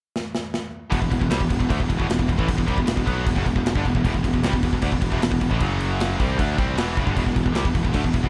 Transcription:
0.16 snare
0.35 snare
0.54 snare
0.91 picked electric bass E1, distorted electric guitar E2 B2, kick, crash
1.01 picked electric bass E1, distorted electric guitar E2 B2, kick
1.10 picked electric bass E1, distorted electric guitar E2 B2, kick, crash
1.19 picked electric bass E1, distorted electric guitar E2 B2, kick
1.30 picked electric bass C2, distorted electric guitar C3 G3, snare, crash
1.40 picked electric bass E1, distorted electric guitar E2 B2, kick
1.49 picked electric bass E1, distorted electric guitar E2 B2, kick, crash
1.60 picked electric bass E1, distorted electric guitar E2 B2, kick
1.70 picked electric bass D2, distorted electric guitar D3 A3, kick, crash
1.80 picked electric bass E1, distorted electric guitar E2 B2, kick
1.89 picked electric bass E1, distorted electric guitar E2 B2, kick, crash
1.98 picked electric bass E1, distorted electric guitar E2 B2, kick
2.09 picked electric bass E1, distorted electric guitar E2 B2, snare, crash
2.19 picked electric bass E1, distorted electric guitar E2 B2, kick
2.28 picked electric bass E1, distorted electric guitar E2 B2, kick, crash
2.38 picked electric bass A1, distorted electric guitar A2 E3, kick
2.48 picked electric bass E1, distorted electric guitar E2 B2, kick, crash
2.57 picked electric bass E1, distorted electric guitar E2 B2, kick
2.67 picked electric bass C2, distorted electric guitar C3 G3, kick, crash
2.76 picked electric bass E1, distorted electric guitar E2 B2, kick
2.85 picked electric bass E1, distorted electric guitar E2 B2, snare, crash
2.97 picked electric bass E1, distorted electric guitar E2 B2, kick
3.06 picked electric bass B1, distorted electric guitar B2 F#3 B3, kick, crash
3.26 picked electric bass E1, distorted electric guitar E2 B2, kick, crash
3.36 picked electric bass F#1, distorted electric guitar F#2 C#3, kick
3.46 picked electric bass E1, distorted electric guitar E2 B2, kick, crash
3.55 picked electric bass E1, distorted electric guitar E2 B2, kick
3.66 picked electric bass E1, distorted electric guitar E2 B2, snare, crash
3.75 picked electric bass G1, distorted electric guitar G2 D3, kick
3.85 picked electric bass E1, distorted electric guitar E2 B2, kick, crash
3.95 picked electric bass E1, distorted electric guitar E2 B2, kick
4.04 picked electric bass E1, distorted electric guitar E2 B2, kick, crash
4.13 picked electric bass E1, distorted electric guitar E2 B2, kick
4.23 picked electric bass E1, distorted electric guitar E2 B2, kick, crash
4.33 picked electric bass E1, distorted electric guitar E2 B2, kick
4.43 picked electric bass C2, distorted electric guitar C3 G3, snare, crash
4.53 picked electric bass E1, distorted electric guitar E2 B2, kick
4.63 picked electric bass E1, distorted electric guitar E2 B2, kick, crash
4.73 picked electric bass E1, distorted electric guitar E2 B2, kick
4.82 picked electric bass D2, distorted electric guitar D3 A3, kick, crash
4.92 picked electric bass E1, distorted electric guitar E2 B2, kick
5.01 picked electric bass E1, distorted electric guitar E2 B2, kick, crash
5.11 picked electric bass E1, distorted electric guitar E2 B2, kick
5.22 picked electric bass E1, distorted electric guitar E2 B2, snare, crash
5.30 picked electric bass E1, distorted electric guitar E2 B2, kick
5.41 picked electric bass E1, distorted electric guitar E2 B2, kick, crash
5.51 picked electric bass A1, distorted electric guitar A2 E3, kick
5.60 picked electric bass F#1, distorted electric guitar F#2 C#3 F#3, kick, crash
5.80 crash
6.00 snare, crash
6.19 picked electric bass C2, distorted electric guitar C3 G3 C4, kick, crash
6.38 picked electric bass D2, distorted electric guitar D3 A3 D4, kick, crash
6.57 picked electric bass C2, distorted electric guitar C3 G3 C4, kick, crash
6.76 picked electric bass E1, distorted electric guitar E2 B2 E3, snare, crash
6.95 picked electric bass F#1, distorted electric guitar F#2 C#3, kick, crash
7.03 picked electric bass G1, distorted electric guitar G2 D3, kick
7.14 picked electric bass E1, distorted electric guitar E2 B2, kick, crash
7.24 picked electric bass E1, distorted electric guitar E2 B2, kick, snare
7.28 distorted electric guitar E2
7.34 picked electric bass E1, distorted electric guitar E2 B2, kick, crash
7.43 picked electric bass E1, distorted electric guitar E2 B2, kick
7.52 picked electric bass C2, distorted electric guitar C3 G3, snare, crash
7.64 picked electric bass E1, distorted electric guitar E2 B2, kick
7.73 picked electric bass E1, distorted electric guitar E2 B2, kick, crash
7.83 picked electric bass E1, distorted electric guitar E2 B2, kick
7.93 picked electric bass D2, distorted electric guitar D3 A3, kick, crash
8.03 picked electric bass E1, distorted electric guitar E2 B2, kick
8.13 picked electric bass E1, distorted electric guitar E2 B2, kick, crash
8.23 picked electric bass E1, distorted electric guitar E2 B2, kick

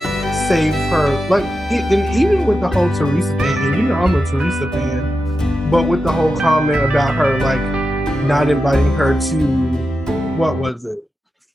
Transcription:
Already playing: fiddle E5
0.04 upright bass G1, steel-string acoustic guitar G2 D3 G3 B3 D4 B4, pedal steel guitar F#4 B4 D5
0.22 pedal steel guitar G4, fiddle G5
0.38 steel-string acoustic guitar G3 B3 D4 B4
0.71 steel-string acoustic guitar G2 D3 G3 B3 D4 B4, fiddle E5
1.06 fiddle D5
1.38 upright bass D2, steel-string acoustic guitar G3 B3 D4 B4, fiddle G5
1.72 steel-string acoustic guitar G3 B3 D4 B4
2.06 steel-string acoustic guitar G2 D3 G3 B3 D4 B4
2.40 steel-string acoustic guitar G3 B3 D4 B4
2.72 steel-string acoustic guitar G2 D3 G3 B3 D4 B4, upright bass G2, pedal steel guitar G4 B4 D5
3.05 steel-string acoustic guitar G3 B3 D4 B4
3.39 upright bass F2, steel-string acoustic guitar G2 D3 G3 B3 D4 B4, grand piano D4 G4 B4, clean electric guitar E5
3.57 clean electric guitar D5
3.72 steel-string acoustic guitar G3 B3 D4 B4, clean electric guitar E5
3.90 clean electric guitar D5
4.06 upright bass E2, steel-string acoustic guitar G3 B3 D4 B4, clean electric guitar E5
4.23 clean electric guitar D5
4.39 steel-string acoustic guitar G3 B3 D4 B4, clean electric guitar B4
4.72 upright bass D2, steel-string acoustic guitar G2 D3 G3 B3 D4 B4, grand piano D4 G4 D5
5.39 upright bass G1, steel-string acoustic guitar G2 D3 G3 B3 D4 B4
5.72 steel-string acoustic guitar G3 B3 D4 B4
6.06 upright bass B1, steel-string acoustic guitar G2 D3 G3 B3 D4 B4, grand piano D4 G4 B4
6.39 steel-string acoustic guitar G3 B3 D4 B4, clean electric guitar G5
6.72 upright bass A1, steel-string acoustic guitar G3 B3 D4 B4, clean electric guitar E5
6.90 clean electric guitar D5
7.07 steel-string acoustic guitar G3 B3 D4 B4, clean electric guitar E5
7.24 clean electric guitar D5
7.39 upright bass G1, steel-string acoustic guitar G2 D3 G3 B3 D4 B4, grand piano D4 G4 B4, clean electric guitar B4
7.74 clean electric guitar G4
8.06 upright bass C2, steel-string acoustic guitar C3 G3 C4 E4 G4, pedal steel guitar C4 G4 D5
8.34 pedal steel guitar E5
8.39 steel-string acoustic guitar C4 E4 G4
8.72 upright bass D2, steel-string acoustic guitar C3 G3 C4 E4 G4, grand piano E4 G4 C5
9.06 steel-string acoustic guitar C4 E4 G4
9.39 upright bass E2, steel-string acoustic guitar G3 C4 E4 G4
9.73 steel-string acoustic guitar C4 E4 G4
10.06 upright bass F2, steel-string acoustic guitar C3 G3 C4 E4 G4, grand piano E4 G4 A4

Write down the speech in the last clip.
save her like and even with the whole Teresa thing, and you know I'm a Teresa fan, but with the whole comment about her like not inviting her to what was it?